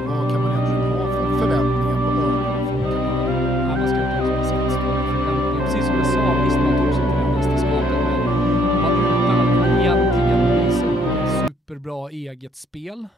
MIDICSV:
0, 0, Header, 1, 10, 480
1, 0, Start_track
1, 0, Tempo, 918836
1, 42, Time_signature, 3, 2, 24, 8
1, 2921, Tempo, 894188
1, 4361, Tempo, 927357
1, 6019, End_track
2, 0, Start_track
2, 0, Title_t, "Cor anglais"
2, 0, Program_c, 0, 69
2, 34, Note_on_c, 0, 74, 51
2, 289, Note_on_c, 0, 75, 53
2, 297, Note_off_c, 0, 74, 0
2, 542, Note_on_c, 0, 74, 59
2, 550, Note_off_c, 0, 75, 0
2, 1014, Note_off_c, 0, 74, 0
2, 1017, Note_on_c, 0, 74, 60
2, 1338, Note_off_c, 0, 74, 0
2, 1486, Note_on_c, 0, 75, 58
2, 1711, Note_on_c, 0, 77, 61
2, 1719, Note_off_c, 0, 75, 0
2, 1962, Note_on_c, 0, 79, 67
2, 1970, Note_off_c, 0, 77, 0
2, 2195, Note_on_c, 0, 75, 56
2, 2203, Note_off_c, 0, 79, 0
2, 2448, Note_on_c, 0, 74, 61
2, 2456, Note_off_c, 0, 75, 0
2, 2919, Note_off_c, 0, 74, 0
2, 2922, Note_on_c, 0, 72, 70
2, 3630, Note_on_c, 0, 71, 56
2, 3639, Note_off_c, 0, 72, 0
2, 3874, Note_on_c, 0, 69, 59
2, 3882, Note_off_c, 0, 71, 0
2, 4116, Note_on_c, 0, 72, 63
2, 4124, Note_off_c, 0, 69, 0
2, 4355, Note_off_c, 0, 72, 0
2, 4358, Note_on_c, 0, 74, 87
2, 5064, Note_on_c, 0, 79, 69
2, 5071, Note_off_c, 0, 74, 0
2, 5312, Note_on_c, 0, 77, 77
2, 5319, Note_off_c, 0, 79, 0
2, 5654, Note_off_c, 0, 77, 0
2, 5794, Note_on_c, 0, 75, 78
2, 6019, Note_off_c, 0, 75, 0
2, 6019, End_track
3, 0, Start_track
3, 0, Title_t, "French horn section"
3, 0, Program_c, 1, 60
3, 36, Note_on_c, 1, 62, 43
3, 282, Note_on_c, 1, 63, 42
3, 285, Note_off_c, 1, 62, 0
3, 512, Note_on_c, 1, 62, 48
3, 529, Note_off_c, 1, 63, 0
3, 989, Note_off_c, 1, 62, 0
3, 1005, Note_on_c, 1, 62, 44
3, 1460, Note_on_c, 1, 63, 51
3, 1465, Note_off_c, 1, 62, 0
3, 1704, Note_off_c, 1, 63, 0
3, 1709, Note_on_c, 1, 65, 46
3, 1938, Note_on_c, 1, 67, 52
3, 1952, Note_off_c, 1, 65, 0
3, 2188, Note_off_c, 1, 67, 0
3, 2192, Note_on_c, 1, 63, 51
3, 2437, Note_on_c, 1, 62, 48
3, 2439, Note_off_c, 1, 63, 0
3, 2918, Note_off_c, 1, 62, 0
3, 2930, Note_on_c, 1, 60, 58
3, 3613, Note_on_c, 1, 59, 54
3, 3637, Note_off_c, 1, 60, 0
3, 3859, Note_off_c, 1, 59, 0
3, 3859, Note_on_c, 1, 57, 54
3, 4104, Note_on_c, 1, 60, 55
3, 4109, Note_off_c, 1, 57, 0
3, 4341, Note_on_c, 1, 62, 70
3, 4354, Note_off_c, 1, 60, 0
3, 5055, Note_off_c, 1, 62, 0
3, 5069, Note_on_c, 1, 67, 70
3, 5303, Note_on_c, 1, 65, 68
3, 5310, Note_off_c, 1, 67, 0
3, 5790, Note_off_c, 1, 65, 0
3, 5800, Note_on_c, 1, 63, 70
3, 6019, Note_off_c, 1, 63, 0
3, 6019, End_track
4, 0, Start_track
4, 0, Title_t, "Harp"
4, 0, Program_c, 2, 46
4, 0, Note_on_c, 2, 48, 32
4, 0, Note_on_c, 2, 60, 27
4, 0, Note_on_c, 2, 63, 27
4, 0, Note_on_c, 2, 67, 31
4, 0, Note_on_c, 2, 72, 30
4, 44, Note_on_c, 2, 47, 38
4, 61, Note_off_c, 2, 60, 0
4, 62, Note_off_c, 2, 48, 0
4, 63, Note_off_c, 2, 63, 0
4, 64, Note_off_c, 2, 72, 0
4, 287, Note_on_c, 2, 55, 30
4, 523, Note_on_c, 2, 62, 30
4, 760, Note_off_c, 2, 67, 0
4, 766, Note_on_c, 2, 67, 30
4, 1000, Note_off_c, 2, 62, 0
4, 1007, Note_on_c, 2, 62, 31
4, 1241, Note_off_c, 2, 67, 0
4, 1248, Note_on_c, 2, 67, 35
4, 1474, Note_on_c, 2, 48, 42
4, 1493, Note_off_c, 2, 62, 0
4, 1495, Note_off_c, 2, 47, 0
4, 1715, Note_on_c, 2, 60, 31
4, 1949, Note_off_c, 2, 67, 0
4, 1955, Note_on_c, 2, 67, 33
4, 2187, Note_off_c, 2, 60, 0
4, 2194, Note_on_c, 2, 60, 37
4, 2324, Note_off_c, 2, 55, 0
4, 2441, Note_on_c, 2, 72, 38
4, 2674, Note_off_c, 2, 67, 0
4, 2680, Note_on_c, 2, 67, 39
4, 2909, Note_off_c, 2, 48, 0
4, 2915, Note_on_c, 2, 48, 47
4, 2937, Note_off_c, 2, 67, 0
4, 3151, Note_on_c, 2, 57, 38
4, 3379, Note_on_c, 2, 62, 40
4, 3618, Note_on_c, 2, 66, 39
4, 3863, Note_on_c, 2, 69, 45
4, 4094, Note_off_c, 2, 66, 0
4, 4100, Note_on_c, 2, 66, 42
4, 4267, Note_off_c, 2, 60, 0
4, 4349, Note_on_c, 2, 47, 48
4, 4371, Note_off_c, 2, 66, 0
4, 4374, Note_off_c, 2, 69, 0
4, 4376, Note_off_c, 2, 57, 0
4, 4377, Note_off_c, 2, 48, 0
4, 4379, Note_off_c, 2, 72, 0
4, 4581, Note_on_c, 2, 55, 40
4, 4827, Note_off_c, 2, 62, 0
4, 4833, Note_on_c, 2, 62, 42
4, 5071, Note_on_c, 2, 65, 46
4, 5310, Note_on_c, 2, 67, 46
4, 5544, Note_off_c, 2, 65, 0
4, 5550, Note_on_c, 2, 65, 45
4, 5791, Note_on_c, 2, 48, 53
4, 5810, Note_off_c, 2, 47, 0
4, 5813, Note_off_c, 2, 62, 0
4, 5814, Note_off_c, 2, 65, 0
4, 6019, Note_off_c, 2, 48, 0
4, 6019, Note_off_c, 2, 55, 0
4, 6019, Note_off_c, 2, 67, 0
4, 6019, End_track
5, 0, Start_track
5, 0, Title_t, "Violin section"
5, 0, Program_c, 3, 48
5, 42, Note_on_c, 3, 62, 33
5, 523, Note_off_c, 3, 62, 0
5, 532, Note_on_c, 3, 62, 38
5, 999, Note_off_c, 3, 62, 0
5, 1004, Note_on_c, 3, 62, 40
5, 1464, Note_off_c, 3, 62, 0
5, 1468, Note_on_c, 3, 60, 40
5, 1940, Note_off_c, 3, 60, 0
5, 1957, Note_on_c, 3, 60, 46
5, 2902, Note_off_c, 3, 60, 0
5, 2919, Note_on_c, 3, 62, 53
5, 3855, Note_off_c, 3, 62, 0
5, 3875, Note_on_c, 3, 62, 54
5, 4346, Note_off_c, 3, 62, 0
5, 4353, Note_on_c, 3, 62, 53
5, 5292, Note_off_c, 3, 62, 0
5, 5309, Note_on_c, 3, 62, 54
5, 5783, Note_off_c, 3, 62, 0
5, 5794, Note_on_c, 3, 60, 52
5, 6019, Note_off_c, 3, 60, 0
5, 6019, End_track
6, 0, Start_track
6, 0, Title_t, "Violin section"
6, 0, Program_c, 4, 48
6, 44, Note_on_c, 4, 55, 36
6, 523, Note_off_c, 4, 55, 0
6, 536, Note_on_c, 4, 55, 41
6, 998, Note_off_c, 4, 55, 0
6, 1005, Note_on_c, 4, 55, 44
6, 1464, Note_off_c, 4, 55, 0
6, 1473, Note_on_c, 4, 55, 41
6, 1942, Note_off_c, 4, 55, 0
6, 1960, Note_on_c, 4, 55, 50
6, 2904, Note_off_c, 4, 55, 0
6, 2932, Note_on_c, 4, 57, 53
6, 3860, Note_off_c, 4, 57, 0
6, 3866, Note_on_c, 4, 57, 53
6, 4346, Note_off_c, 4, 57, 0
6, 4355, Note_on_c, 4, 55, 59
6, 5305, Note_off_c, 4, 55, 0
6, 5312, Note_on_c, 4, 55, 57
6, 5785, Note_off_c, 4, 55, 0
6, 5798, Note_on_c, 4, 55, 59
6, 6019, Note_off_c, 4, 55, 0
6, 6019, End_track
7, 0, Start_track
7, 0, Title_t, "Viola section"
7, 0, Program_c, 5, 48
7, 36, Note_on_c, 5, 55, 40
7, 519, Note_off_c, 5, 55, 0
7, 530, Note_on_c, 5, 55, 41
7, 998, Note_off_c, 5, 55, 0
7, 1008, Note_on_c, 5, 55, 43
7, 1466, Note_off_c, 5, 55, 0
7, 1474, Note_on_c, 5, 55, 46
7, 1943, Note_off_c, 5, 55, 0
7, 1950, Note_on_c, 5, 55, 46
7, 2899, Note_off_c, 5, 55, 0
7, 2914, Note_on_c, 5, 54, 53
7, 3852, Note_off_c, 5, 54, 0
7, 3862, Note_on_c, 5, 54, 55
7, 4344, Note_off_c, 5, 54, 0
7, 4349, Note_on_c, 5, 53, 59
7, 5303, Note_off_c, 5, 53, 0
7, 5309, Note_on_c, 5, 53, 58
7, 5784, Note_off_c, 5, 53, 0
7, 5792, Note_on_c, 5, 51, 61
7, 6019, Note_off_c, 5, 51, 0
7, 6019, End_track
8, 0, Start_track
8, 0, Title_t, "Timpani"
8, 0, Program_c, 6, 47
8, 1468, Note_on_c, 6, 48, 42
8, 2171, Note_off_c, 6, 48, 0
8, 6019, End_track
9, 0, Start_track
9, 0, Title_t, "Cello section"
9, 0, Program_c, 7, 48
9, 32, Note_on_c, 7, 47, 42
9, 1450, Note_off_c, 7, 47, 0
9, 1476, Note_on_c, 7, 48, 46
9, 4339, Note_off_c, 7, 48, 0
9, 4352, Note_on_c, 7, 47, 60
9, 5771, Note_off_c, 7, 47, 0
9, 5788, Note_on_c, 7, 48, 58
9, 6019, Note_off_c, 7, 48, 0
9, 6019, End_track
10, 0, Start_track
10, 0, Title_t, "Double bass section"
10, 0, Program_c, 8, 48
10, 35, Note_on_c, 8, 35, 43
10, 1451, Note_off_c, 8, 35, 0
10, 1470, Note_on_c, 8, 36, 43
10, 4336, Note_off_c, 8, 36, 0
10, 4357, Note_on_c, 8, 35, 64
10, 5774, Note_off_c, 8, 35, 0
10, 5797, Note_on_c, 8, 36, 64
10, 6019, Note_off_c, 8, 36, 0
10, 6019, End_track
0, 0, End_of_file